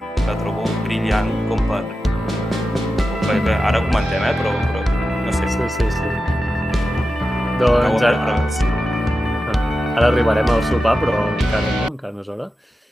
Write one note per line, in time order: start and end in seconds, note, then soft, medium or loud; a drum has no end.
0.00 0.20 G3 medium
0.00 0.18 B3 medium
0.00 0.14 E4 medium
0.00 1.10 E4 medium
0.00 0.14 B4 medium
0.00 0.16 D5 medium
0.00 3.90 G5 medium
0.17 0.54 A1 medium
0.17 2.52 A2 medium
0.17 3.90 E4 medium
0.17 3.90 A4 medium
0.17 3.90 C5 medium
0.17 kick medium
0.17 snare soft
0.65 1.74 A1 medium
0.65 2.03 G3 medium
0.65 snare medium
1.11 3.44 E4 medium
1.11 kick loud
1.11 snare medium
1.58 2.51 C4 medium
1.58 kick medium
2.05 2.96 A1 medium
2.05 2.98 G3 medium
2.05 kick loud
2.05 mid tom medium
2.28 snare medium
2.51 3.93 C4 medium
2.51 snare medium
2.75 snare medium
2.98 3.93 G3 medium
2.98 3.07 E5 medium
2.98 kick loud
2.98 snare medium
3.08 3.15 E5 medium
3.15 3.22 E5 medium
3.22 3.44 G1 medium
3.22 3.29 E5 medium
3.22 snare medium
3.29 3.37 E5 medium
3.37 3.43 E5 medium
3.43 3.68 F#1 medium
3.43 3.93 E4 medium
3.43 3.51 E5 medium
3.43 floor tom medium
3.52 3.59 E5 medium
3.60 3.65 E5 medium
3.65 3.73 E5 medium
3.70 3.91 E1 medium
3.70 floor tom medium
3.75 3.81 E5 medium
3.81 3.89 E5 medium
3.89 6.27 E2 medium
3.89 3.91 E5 medium
3.89 3.99 G5 medium
3.89 kick loud
3.93 4.65 E1 medium
3.93 11.37 D4 medium
3.93 7.64 G4 medium
3.93 7.64 B4 medium
3.93 7.64 E5 medium
3.93 floor tom medium
3.93 crash medium
3.99 4.06 G5 medium
4.06 4.13 G5 medium
4.13 4.21 G5 medium
4.22 4.28 G5 medium
4.28 4.36 G5 medium
4.37 5.79 G3 medium
4.37 4.44 G5 medium
4.45 4.51 G5 medium
4.52 4.59 G5 medium
4.60 4.66 G5 medium
4.60 floor tom medium
4.66 4.74 G5 medium
4.74 4.81 G5 medium
4.82 4.86 G5 medium
4.86 5.59 B1 medium
4.86 6.72 E4 medium
4.86 4.93 E5 medium
4.86 kick loud
4.93 5.01 E5 medium
5.02 5.09 E5 medium
5.10 5.16 E5 medium
5.16 5.23 E5 medium
5.24 5.31 E5 medium
5.31 6.25 D4 medium
5.31 5.39 E5 medium
5.31 floor tom medium
5.39 5.46 E5 medium
5.46 5.53 E5 medium
5.54 5.61 E5 medium
5.61 5.68 E5 medium
5.69 5.75 E5 medium
5.75 5.81 E5 medium
5.80 6.17 E1 medium
5.80 7.67 G3 medium
5.80 5.88 A5 loud
5.80 kick loud
5.89 5.95 A5 medium
5.96 6.03 A5 medium
6.03 6.10 A5 medium
6.10 6.17 A5 medium
6.18 6.25 A5 medium
6.26 7.00 E1 medium
6.26 7.19 D4 medium
6.26 6.32 A5 medium
6.26 floor tom medium
6.32 6.39 A5 medium
6.42 6.48 A5 medium
6.48 6.55 A5 medium
6.55 6.62 A5 medium
6.62 6.69 A5 medium
6.69 7.67 E4 medium
6.69 6.79 D5 medium
6.69 6.71 A5 medium
6.74 kick loud
6.74 snare medium
6.79 6.86 D5 medium
6.86 6.94 D5 medium
6.95 7.02 D5 medium
6.95 floor tom medium
7.03 7.09 D5 medium
7.09 7.15 D5 medium
7.16 7.23 D5 medium
7.20 7.57 B1 medium
7.20 7.67 D4 medium
7.25 7.32 D5 medium
7.32 7.39 D5 medium
7.40 7.47 D5 medium
7.47 7.54 D5 medium
7.54 7.61 D5 medium
7.62 7.67 D5 medium
7.67 8.40 D2 medium
7.67 10.00 D3 medium
7.67 11.88 F#4 medium
7.67 11.37 A4 medium
7.67 7.75 F#5 loud
7.67 9.53 F#5 medium
7.67 kick loud
7.67 floor tom medium
7.75 7.81 F#5 medium
7.82 7.89 F#5 medium
7.89 7.96 F#5 medium
7.97 8.04 F#5 medium
8.04 8.12 F#5 medium
8.12 9.53 A3 medium
8.12 8.19 F#5 medium
8.19 8.26 F#5 medium
8.27 8.34 F#5 medium
8.34 8.40 F#5 medium
8.34 floor tom medium
8.40 8.48 F#5 medium
8.49 8.56 F#5 medium
8.56 10.46 F#4 medium
8.56 8.62 F#5 medium
8.61 9.33 A1 medium
8.61 8.69 D5 medium
8.61 kick loud
8.69 8.77 D5 medium
8.78 8.86 D5 medium
8.86 8.93 D5 medium
8.93 9.01 D5 medium
9.01 9.09 D5 medium
9.07 9.99 D4 medium
9.07 floor tom medium
9.11 9.17 D5 medium
9.17 9.25 D5 medium
9.25 9.33 D5 medium
9.34 9.42 D5 medium
9.42 9.50 D5 medium
9.50 9.90 D2 medium
9.50 11.41 A3 medium
9.50 9.54 D5 medium
9.50 kick loud
9.54 11.39 E5 medium
9.54 9.62 F#5 medium
9.63 9.70 F#5 medium
9.70 9.78 F#5 medium
9.78 9.86 F#5 medium
9.86 9.94 F#5 medium
9.95 10.03 F#5 medium
10.01 10.73 D2 medium
10.01 10.93 D4 medium
10.01 10.10 F#5 medium
10.01 floor tom medium
10.10 10.18 F#5 medium
10.19 10.24 F#5 medium
10.25 10.33 F#5 medium
10.34 10.42 F#5 medium
10.42 10.48 F#5 medium
10.47 11.40 F#4 medium
10.47 10.57 D5 medium
10.47 kick loud
10.47 snare medium
10.57 10.64 D5 medium
10.64 10.72 D5 medium
10.71 10.80 D5 medium
10.71 floor tom medium
10.80 10.87 D5 medium
10.88 10.95 D5 medium
10.94 11.30 A1 medium
10.94 11.41 D4 medium
10.94 11.03 D5 medium
11.03 11.11 D5 medium
11.12 11.20 D5 medium
11.20 11.27 D5 medium
11.27 11.35 D5 medium
11.37 11.85 B2 medium
11.37 11.88 B2 medium
11.37 11.86 F#3 medium
11.37 11.87 B3 loud
11.37 11.88 D#4 medium
11.37 11.88 B4 medium
11.37 11.42 D5 medium
11.37 11.88 F#5 medium
11.37 kick loud
11.41 11.88 B1 loud
11.41 11.50 F#5 medium
11.41 floor tom medium
11.41 crash medium
11.51 11.58 F#5 medium
11.58 11.66 F#5 medium
11.66 11.74 F#5 medium
11.74 11.82 F#5 medium
11.82 11.88 F#5 medium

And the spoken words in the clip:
la trobo brillant com per... Com, bé, bé, ara ho comentem, eh? Però, però no sé, sí, sí, sí. Doncs ara, ah, ara arribarem al sopar, però encara no, encara no és hora.